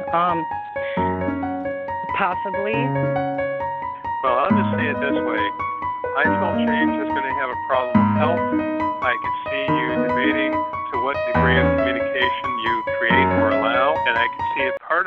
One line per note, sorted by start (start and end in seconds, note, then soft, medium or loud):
0.07 0.31 G#5 medium
0.29 0.52 A#5 medium
0.51 0.76 G#5 soft
0.76 0.98 C#5 medium
0.97 1.27 F#2 medium
0.97 1.21 A#5 medium
1.21 1.45 C#5 medium
1.28 1.60 C#4 medium
1.43 1.67 F#5 soft
1.65 1.89 C#5 medium
1.88 2.11 A#5 medium
2.09 2.31 B5 medium
2.32 2.55 A#5 medium
2.54 2.76 C#5 medium
2.73 3.04 C#3 medium
2.73 2.97 A#5 medium
2.95 3.19 C#5 medium
3.03 3.34 C#4 soft
3.16 3.40 F#5 medium
3.38 3.63 C#5 medium
3.60 3.85 A#5 medium
3.82 4.06 B5 soft
4.05 4.29 A#5 medium
4.27 4.50 C#5 medium
4.50 4.79 G#2 medium
4.50 4.74 B5 medium
4.73 4.96 B4 medium
4.79 5.11 B3 medium
4.94 5.18 D#5 medium
5.10 5.41 D#4 soft
5.16 5.40 B4 medium
5.38 5.62 B5 medium
5.59 5.82 C#6 medium
5.82 6.05 B5 medium
6.04 6.26 B4 medium
6.25 6.53 G2 medium
6.25 6.48 A#5 medium
6.45 6.69 D#5 medium
6.53 6.83 A#3 medium
6.67 6.90 A#5 medium
6.81 7.11 D#4 medium
6.88 7.11 D#5 medium
7.10 7.33 A#5 medium
7.30 7.52 B5 medium
7.53 7.75 A#5 medium
7.73 7.95 D#5 medium
7.95 8.22 G#2 medium
7.95 8.17 B5 medium
8.16 8.38 D#5 medium
8.22 8.53 B3 medium
8.37 8.60 B5 medium
8.52 8.82 D#4 medium
8.59 8.82 D#5 medium
8.80 9.03 B5 medium
9.02 9.24 C#6 medium
9.24 9.47 B5 medium
9.46 9.68 D#5 medium
9.68 9.97 D#3 medium
9.68 9.90 B5 medium
9.89 10.11 D#5 medium
9.96 10.25 B3 medium
10.09 10.32 B5 medium
10.24 10.53 D#4 medium
10.31 10.53 D#5 medium
10.53 10.75 B5 medium
10.73 10.95 C#6 medium
10.94 11.17 B5 medium
11.14 11.37 D#5 medium
11.34 11.65 E2 medium
11.34 11.59 B5 medium
11.57 11.81 C#5 medium
11.63 11.95 C#4 medium
11.78 12.03 E5 medium
12.00 12.24 C#5 medium
12.22 12.46 B5 medium
12.44 12.66 C#6 medium
12.66 12.89 B5 medium
12.87 13.09 C#5 medium
13.10 13.38 F#2 medium
13.10 13.32 A#5 medium
13.31 13.53 C#5 medium
13.37 13.68 C#4 medium
13.51 13.74 E5 medium
13.74 13.97 C#5 medium
13.96 14.18 A#5 medium
14.16 14.38 B5 medium
14.39 14.62 A#5 medium
14.59 14.77 C#5 medium